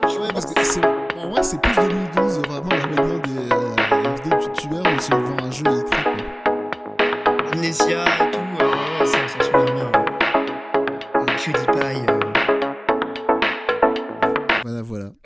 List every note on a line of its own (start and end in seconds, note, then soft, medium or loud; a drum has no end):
0.03 0.13 C#2 loud
0.03 0.33 C#4 medium
0.03 0.33 E4 medium
0.03 0.33 G#4 medium
0.03 kick loud
0.03 closed hi-hat medium
0.16 0.27 C#2 medium
0.30 kick medium
0.30 closed hi-hat medium
0.43 0.54 C#2 loud
0.56 0.67 C#2 loud
0.56 0.72 C#4 medium
0.56 0.72 E4 medium
0.56 0.72 G#4 medium
0.56 snare loud
0.56 closed hi-hat medium
0.70 mid tom medium
0.83 0.94 C#2 loud
0.83 1.14 C#4 medium
0.83 1.14 E4 medium
0.83 1.14 G#4 loud
0.83 closed hi-hat medium
0.83 mid tom loud
0.97 1.07 C#2 medium
1.10 kick loud
1.10 closed hi-hat medium
1.23 1.34 C#2 loud
1.37 1.47 C#2 medium
1.37 1.60 C#4 medium
1.37 1.60 E4 medium
1.37 1.60 F#4 loud
1.37 closed hi-hat medium
1.63 1.74 C#2 loud
1.63 snare loud
1.63 closed hi-hat medium
1.77 2.00 C#4 medium
1.77 2.00 E4 medium
1.77 2.00 G#4 medium
1.90 2.01 B1 medium
1.90 closed hi-hat medium
2.17 2.28 C#2 loud
2.17 2.48 C#4 medium
2.17 2.48 E4 medium
2.17 2.48 B4 medium
2.17 kick loud
2.17 closed hi-hat medium
2.31 2.41 C#2 loud
2.44 kick medium
2.44 closed hi-hat medium
2.57 2.68 C#2 loud
2.71 2.81 C#2 loud
2.71 2.86 C#4 medium
2.71 2.86 E4 medium
2.71 2.86 G#4 medium
2.71 snare loud
2.71 closed hi-hat medium
2.84 mid tom medium
2.97 3.08 C#2 loud
2.97 3.28 C#4 medium
2.97 3.28 E4 medium
2.97 3.28 G#4 medium
2.97 closed hi-hat medium
2.97 mid tom loud
3.11 3.21 C#2 loud
3.24 kick loud
3.24 closed hi-hat medium
3.38 3.48 C#2 loud
3.51 3.62 C#2 loud
3.51 3.74 C#4 medium
3.51 3.74 E4 medium
3.51 3.74 B4 loud
3.51 kick medium
3.51 closed hi-hat medium
3.78 3.88 C#2 loud
3.78 snare loud
3.78 closed hi-hat medium
3.91 4.14 C#4 medium
3.91 4.14 E4 medium
3.91 4.14 G#4 medium
4.05 4.15 C#3 loud
4.05 closed hi-hat medium
4.31 4.42 G#1 loud
4.31 4.62 B3 medium
4.31 4.62 D#4 medium
4.31 4.62 G#4 loud
4.31 kick loud
4.31 closed hi-hat medium
4.45 4.55 G#1 loud
4.58 kick medium
4.58 closed hi-hat medium
4.72 4.82 G#1 loud
4.85 4.96 G#1 loud
4.85 5.00 B3 medium
4.85 5.00 D#4 medium
4.85 5.00 G#4 loud
4.85 snare loud
4.85 closed hi-hat medium
4.98 mid tom medium
5.11 5.22 G#1 loud
5.11 5.42 B3 medium
5.11 5.42 D#4 medium
5.11 5.42 F#4 loud
5.11 closed hi-hat medium
5.11 mid tom medium
5.25 5.36 G#1 loud
5.38 kick loud
5.38 closed hi-hat medium
5.52 5.62 G#1 medium
5.65 5.76 G#1 loud
5.65 5.88 B3 medium
5.65 5.88 D#4 medium
5.65 5.88 G#4 loud
5.65 closed hi-hat medium
5.92 6.03 G#1 loud
5.92 snare loud
5.92 closed hi-hat medium
6.06 6.28 B3 medium
6.06 6.28 D#4 medium
6.06 6.28 G#4 medium
6.19 6.29 F#1 loud
6.19 closed hi-hat medium
6.46 6.56 G#1 loud
6.46 6.76 B3 medium
6.46 6.76 D#4 medium
6.46 6.76 G#4 loud
6.46 kick loud
6.46 closed hi-hat medium
6.59 6.70 G#1 medium
6.73 kick medium
6.73 closed hi-hat medium
6.86 6.96 G#1 loud
6.99 7.10 G#1 loud
6.99 7.15 B3 medium
6.99 7.15 D#4 medium
6.99 7.15 G#4 medium
6.99 snare loud
6.99 closed hi-hat medium
7.13 mid tom medium
7.26 7.37 G#1 loud
7.26 7.57 B3 medium
7.26 7.57 D#4 medium
7.26 7.57 G#4 loud
7.26 closed hi-hat medium
7.26 mid tom loud
7.39 7.50 G#1 loud
7.39 mid tom loud
7.53 kick loud
7.53 closed hi-hat medium
7.66 7.77 G#1 loud
7.80 7.90 G#1 loud
7.80 8.03 B3 medium
7.80 8.03 D#4 medium
7.80 8.03 G#4 loud
7.80 closed hi-hat medium
8.06 8.17 G#1 loud
8.06 snare loud
8.06 closed hi-hat medium
8.20 8.43 B3 medium
8.20 8.43 D#4 medium
8.20 8.43 G#4 medium
8.33 8.44 G#2 medium
8.33 closed hi-hat medium
8.60 8.71 C#2 loud
8.60 8.83 G#3 medium
8.60 8.83 C#4 medium
8.60 8.83 E4 medium
8.60 8.83 G#4 loud
8.60 kick loud
8.60 closed hi-hat medium
8.60 crash loud
8.73 8.84 C#2 loud
8.73 mid tom loud
8.87 closed hi-hat medium
9.00 9.11 C#2 loud
9.00 9.31 G#3 medium
9.00 9.31 C#4 medium
9.00 9.31 E4 medium
9.00 9.31 G#4 loud
9.14 9.24 C#2 loud
9.14 snare loud
9.14 closed hi-hat medium
9.40 9.51 C#2 loud
9.40 closed hi-hat medium
9.40 cowbell medium
9.54 9.64 C#2 loud
9.54 9.77 G#3 medium
9.54 9.77 C#4 medium
9.54 9.77 E4 medium
9.54 9.77 B4 loud
9.67 closed hi-hat medium
9.81 9.91 C#2 loud
9.94 10.04 C#2 loud
9.94 10.17 G#3 medium
9.94 10.17 C#4 medium
9.94 10.17 E4 medium
9.94 10.17 G#4 medium
9.94 kick medium
9.94 closed hi-hat medium
9.94 cowbell medium
10.07 mid tom medium
10.21 10.31 C#2 loud
10.21 snare loud
10.21 closed hi-hat medium
10.34 10.57 G#3 medium
10.34 10.57 C#4 medium
10.34 10.57 E4 medium
10.34 10.57 G#4 medium
10.47 10.58 B1 medium
10.47 closed hi-hat medium
10.74 10.85 C#2 loud
10.74 10.97 G#3 medium
10.74 10.97 C#4 medium
10.74 10.97 E4 medium
10.74 10.97 G#4 loud
10.74 kick loud
10.74 closed hi-hat medium
10.87 10.98 C#2 medium
10.87 mid tom loud
11.01 closed hi-hat medium
11.14 11.25 C#2 loud
11.14 11.45 G#3 medium
11.14 11.45 C#4 medium
11.14 11.45 E4 medium
11.14 11.45 G#4 medium
11.28 11.38 C#2 loud
11.28 snare loud
11.28 closed hi-hat medium
11.54 11.65 C#2 loud
11.54 closed hi-hat medium
11.54 cowbell medium
11.68 11.79 C#2 loud
11.68 11.91 G#3 medium
11.68 11.91 C#4 medium
11.68 11.91 E4 medium
11.68 11.91 G#4 loud
11.81 kick loud
11.81 closed hi-hat medium
11.95 12.05 C#2 loud
12.08 12.19 C#2 loud
12.08 12.31 G#3 medium
12.08 12.31 C#4 medium
12.08 12.31 E4 medium
12.08 12.31 G#4 medium
12.08 kick loud
12.08 closed hi-hat medium
12.08 cowbell medium
12.22 mid tom loud
12.35 12.46 C#2 loud
12.35 snare loud
12.35 closed hi-hat medium
12.48 12.71 G#3 medium
12.48 12.71 C#4 medium
12.48 12.71 E4 medium
12.48 12.71 G#4 medium
12.62 12.72 C#3 loud
12.62 closed hi-hat medium
12.89 12.99 A1 loud
12.89 13.11 B3 medium
12.89 13.11 C#4 medium
12.89 13.11 E4 medium
12.89 13.11 A4 loud
12.89 kick loud
12.89 closed hi-hat medium
13.02 13.12 A1 loud
13.02 mid tom loud
13.16 closed hi-hat medium
13.29 13.39 A1 loud
13.29 13.59 B3 medium
13.29 13.59 C#4 medium
13.29 13.59 E4 medium
13.29 13.59 A4 medium
13.42 13.53 A1 loud
13.42 snare loud
13.42 closed hi-hat medium
13.69 13.79 A1 loud
13.69 closed hi-hat medium
13.69 cowbell medium
13.82 13.93 A1 loud
13.82 14.05 B3 medium
13.82 14.05 C#4 medium
13.82 14.05 E4 medium
13.82 14.05 A4 medium
13.96 closed hi-hat medium
14.09 14.20 A1 loud
14.22 14.33 A1 loud
14.22 14.45 B3 medium
14.22 14.45 C#4 medium
14.22 14.45 E4 medium
14.22 14.45 A4 loud
14.22 kick loud
14.22 closed hi-hat medium
14.22 cowbell medium
14.36 mid tom medium
14.49 14.60 A1 loud
14.49 snare loud
14.49 closed hi-hat medium